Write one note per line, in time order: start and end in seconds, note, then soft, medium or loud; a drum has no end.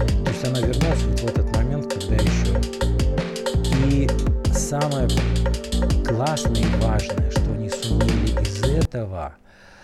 0.00 8.85 A#3 medium
0.00 8.85 G4 medium
0.00 8.85 A4 medium
0.00 2.01 D5 medium
0.00 low woodblock medium
0.08 0.25 G1 medium
0.08 kick loud
0.08 closed hi-hat medium
0.26 snare medium
0.26 low woodblock medium
0.45 closed hi-hat medium
0.55 tambourine medium
0.63 1.17 A#1 medium
0.63 kick medium
0.63 low woodblock medium
0.73 tambourine medium
0.81 snare loud
0.81 closed hi-hat medium
0.91 low woodblock medium
0.99 closed hi-hat soft
0.99 tambourine soft
1.18 closed hi-hat medium
1.28 closed hi-hat soft
1.28 low woodblock medium
1.36 kick loud
1.54 1.71 G1 loud
1.54 kick loud
1.54 closed hi-hat medium
1.54 low woodblock medium
1.90 closed hi-hat medium
1.90 low woodblock soft
1.99 4.92 C5 medium
1.99 tambourine medium
2.08 2.62 A#1 medium
2.19 tambourine medium
2.19 low woodblock medium
2.27 snare loud
2.27 closed hi-hat medium
2.45 closed hi-hat soft
2.45 tambourine soft
2.55 low woodblock medium
2.63 closed hi-hat medium
2.73 closed hi-hat soft
2.81 2.98 A#1 medium
2.81 tambourine medium
2.81 low woodblock medium
2.99 3.16 G1 loud
2.99 kick loud
2.99 closed hi-hat medium
3.18 snare medium
3.18 low woodblock soft
3.36 closed hi-hat medium
3.46 tambourine medium
3.46 low woodblock medium
3.54 4.07 A#1 medium
3.54 kick medium
3.64 tambourine medium
3.72 snare loud
3.72 closed hi-hat medium
3.82 low woodblock medium
3.91 closed hi-hat soft
3.91 tambourine soft
4.08 4.20 A1 medium
4.08 closed hi-hat medium
4.08 low woodblock medium
4.18 4.26 F1 loud
4.18 closed hi-hat soft
4.26 kick loud
4.45 4.62 G1 medium
4.45 kick loud
4.45 closed hi-hat medium
4.55 low woodblock medium
4.81 closed hi-hat medium
4.81 low woodblock medium
4.90 7.83 D5 medium
4.90 tambourine medium
4.99 5.53 A#1 medium
5.09 tambourine medium
5.17 snare loud
5.17 closed hi-hat medium
5.17 low woodblock soft
5.36 closed hi-hat soft
5.36 tambourine soft
5.46 low woodblock medium
5.54 closed hi-hat medium
5.64 closed hi-hat soft
5.72 5.89 A#1 medium
5.72 tambourine medium
5.82 low woodblock soft
5.90 6.07 G1 medium
5.90 kick loud
5.90 closed hi-hat medium
6.08 low woodblock medium
6.27 closed hi-hat medium
6.37 tambourine medium
6.45 6.98 A#1 medium
6.45 kick medium
6.45 low woodblock medium
6.55 tambourine medium
6.63 snare loud
6.63 closed hi-hat medium
6.73 low woodblock medium
6.81 closed hi-hat soft
6.81 tambourine soft
6.99 closed hi-hat medium
7.09 closed hi-hat soft
7.09 low woodblock soft
7.18 kick loud
7.36 7.53 G1 medium
7.36 kick loud
7.36 closed hi-hat medium
7.36 low woodblock medium
7.72 closed hi-hat medium
7.72 low woodblock medium
7.81 8.85 C5 medium
7.81 tambourine medium
7.90 8.44 A#1 medium
8.01 tambourine medium
8.01 low woodblock medium
8.09 snare loud
8.09 closed hi-hat medium
8.27 closed hi-hat soft
8.27 tambourine soft
8.37 low woodblock medium
8.45 closed hi-hat medium
8.55 closed hi-hat soft
8.63 8.80 A#1 medium
8.63 tambourine medium
8.63 low woodblock medium
8.81 8.85 G1 medium
8.81 kick loud
8.81 closed hi-hat medium